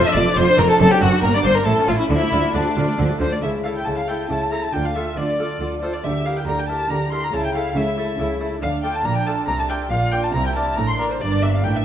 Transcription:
Already playing: F2 A#4
0.05 D4 E5 E6
0.15 F1 F2 F4 A4 D5 D6
0.27 D4
0.36 F1 F2 F4 G4 C5 C6
0.48 D4
0.58 F1 F2 F4 A4 A#4 A#5
0.69 D4 A4 A5
0.79 F#1 F#2 C4 A4 A5
0.91 D4 G4 G5
1.01 F#1 F#2 C4 D4 F#4 F#5
1.12 D4
1.22 G1 G2 A#3 A#4 A#5
1.34 D4 D5 D6
1.44 G1 G2 A#3 D4 C5 C6
1.55 D4 A#4 A#5
1.65 A1 A2 E4 A4 A5
1.78 C#4
1.88 A1 A2 A3 C#4 E4 F4 F5
1.99 C#4 E4 E5
2.09 D2 D3 F3 E4 E5
2.22 A3
2.32 D2 D3 F3 F4
2.44 A3
2.53 D2 D3 F3 D4 G4 D5
2.66 A3
2.76 D2 D3 F3 F4
2.87 A3
2.98 D2 D3 F3 E4
3.10 A3
3.20 D2 D3 F3 F4 C5
3.31 A3 D5
3.42 C#2 C#3 E4 A4 E5
3.64 A3 E4 A4 F5
3.74 G5
3.85 C#2 C#3 E4 A4 A5
3.97 F5
4.08 A3 E4 A4 G5
4.29 C#2 C#3 E4 A4 A5
4.51 A3 E4 A4 A#5
4.63 A5
4.72 D2 D3 F4 A4 G5
4.84 F5
4.94 A3 F4 A4 E5
5.16 D2 D3 F4 A4 D5
5.38 A3 F4 A4
5.60 D2 D3 F4 A4
5.81 A3 F4 A4 C5
5.93 D5
6.03 D2 D3 G4 A#4 E5
6.25 E4 G4 A#4 F5
6.36 G5
6.46 D2 D3 G4 A#4 A#5
6.58 G5
6.68 E4 G4 A#4 A5
6.90 D2 D3 G4 A#4 A#5
7.11 E4 G4 A#4 C6
7.22 A#5
7.33 C#2 C#3 E4 A4 A5
7.44 G5
7.54 A3 E4 A4 F5
7.76 C#2 C#3 E4 A4 E5
7.97 A3 E4 A4
8.19 C#2 C#3 E4 A4
8.40 A3 E4 A4
8.62 D2 D3 D4 A4 F5
8.83 A3 D4 F4 G5
8.94 A5
9.04 A#1 A#2 A#5
9.16 G5
9.26 A3 D4 F4 A5
9.47 C2 C3 A#5
9.58 A5
9.69 A3 D4 F4 G5
9.91 A#1 A#2 F4 A#4 F5
10.12 A#3 D4 F4 G5
10.23 A5
10.34 C2 C3 E4 A#5
10.45 G5
10.55 A#3 D4 F4 A5
10.77 A1 A2 D4 A#4 A#5
10.88 C6
10.98 A#3 D4 F4 A#4
11.09 C5
11.20 G1 G2 D4 A#4 D5
11.42 A#3 D4 G4 E5
11.53 F5
11.63 A1 A2 D4 A#4 G5
11.75 E5

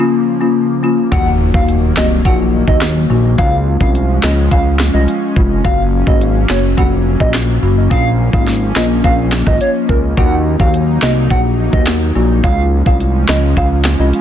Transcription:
Already playing: C#3 F3 A#3
0.00 A#3 C#4 F4
0.41 A#3 C#4 F4
0.83 A#3 C#4 F4
1.12 D#2 D#3 F#3 A#3 D#4 F#4 F#5, kick, closed hi-hat, impact
1.54 D#2 A#3 D#4 F#4 F5, kick
1.69 closed hi-hat
1.97 C2 A#3 D#4 F#4 D#5, snare, clap
2.25 A#1 A#3 D#4 F#4 F#5, kick, closed hi-hat
2.67 D#2 A#3 D#4 F#4 D#5, kick
2.81 snare, clap, closed hi-hat
3.10 A#1 A#3 D#4 F#4
3.38 C#2 F3 G#3 C#4 F4 F5, kick, closed hi-hat
3.80 C2 G#3 C#4 F4 F5, kick
3.95 closed hi-hat
4.23 C#2 G#3 C#4 F4 D#5, snare, clap
4.51 C#2 G#3 C#4 F4 F5, kick, closed hi-hat
4.79 snare, clap
4.94 C2 G#3 C#4 F4 D#5
5.08 closed hi-hat
5.36 F1 G#3 C#4 F4, kick
5.64 F#1 F#3 A#3 C#4 F#4 F5, kick, closed hi-hat
6.07 G#1 A#3 C#4 F#4 D#5, kick
6.21 closed hi-hat
6.49 F#1 A#3 C#4 F#4 C#5, snare, clap
6.77 F1 A#3 C#4 F#4 F#5, kick, closed hi-hat
7.20 A#1 A#3 C#4 F#4 D#5, kick
7.34 snare, clap, closed hi-hat
7.62 F#1 A#3 C#4 F#4
7.91 A#1 F3 A#3 C#4 F4 F5, kick, closed hi-hat
8.33 G#1 A#3 C#4 F4 F5, kick
8.48 snare, closed hi-hat
8.76 A#1 A#3 C#4 F4 D#5, snare, clap
9.04 A#1 A#3 C#4 F4 F5, kick, closed hi-hat
9.32 snare, clap
9.46 G#1 A#3 C#4 F4 D#5, kick, cross-stick
9.61 C#5, closed hi-hat
9.89 C#2 A#3 C#4 F4 A#4, kick
10.17 D#2 F#3 A#3 D#4 F#4 F#5, kick, closed hi-hat
10.60 D#2 A#3 D#4 F#4 F5, kick
10.74 closed hi-hat
11.02 C2 A#3 D#4 F#4 D#5, snare, clap
11.30 A#1 A#3 D#4 F#4 F#5, kick, closed hi-hat
11.73 D#2 A#3 D#4 F#4 D#5, kick
11.86 snare, clap, closed hi-hat
12.15 A#1 A#3 D#4 F#4
12.43 C#2 F3 G#3 C#4 F4 F5, kick, closed hi-hat
12.86 C2 G#3 C#4 F4 F5, kick
13.00 closed hi-hat
13.28 C#2 G#3 C#4 F4 D#5, snare, clap
13.57 C#2 G#3 C#4 F4 F5, kick, closed hi-hat
13.84 snare, clap
13.99 C2 G#3 C#4 F4 D#5
14.13 closed hi-hat

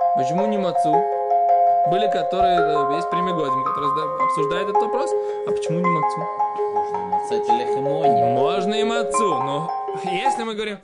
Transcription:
Already playing: F4 C5 C6
0.01 F5
0.19 C5
0.38 C#5 A#5
0.57 C5
0.75 F5
0.93 G#4 G#5
1.12 C5
1.30 F5
1.49 C5 F5
1.67 F5
1.84 C5
2.03 C#5
2.21 C5
2.39 F5
2.57 G#4 F6
2.75 C6
2.93 D#5
3.12 C6
3.30 C5
3.48 C6
3.66 C#6 D#6
3.84 C6
4.02 C5
4.20 C4 C6
4.38 G#4
4.57 D#5
4.75 G#4 G#5
4.93 C5
5.11 G#4
5.29 A#4
5.48 G#4
5.66 C5
5.84 C4 C6
6.03 G#5
6.21 D#5
6.39 G#5
6.58 G#4
6.76 G#5
6.94 A#5
7.12 G#5
7.31 G#4
7.49 F4 G#5
7.67 G#4
7.85 C#5
8.04 G#4 F5
8.22 C#5
8.40 G#4
8.58 A#4
8.77 G#4
8.96 C#5
9.14 D#4 C6
9.32 G5
9.41 A#5
9.50 A#4
9.69 G5
9.88 G4
10.06 G5
10.25 F4 G#5

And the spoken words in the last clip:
Почему не мацу? Были, которые, э, есть Примигодим, который обсуждает этот вопрос. А почему не мацу? Ну, маца это лехемони. Можно и мацу, но если мы говорим...